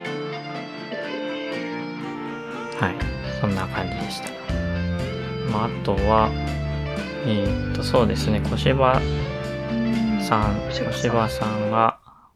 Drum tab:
CC |------|------|------|------|
HH |------|------|x-x-x-|x-x-x-|
SD |------|------|----o-|----o-|
BD |------|------|o-----|o-----|

CC |------|------|x-----|------|
HH |x-x-x-|x-x-x-|--x-x-|x-x-x-|
SD |----o-|----o-|----o-|----o-|
BD |o-----|o-----|o-----|o-----|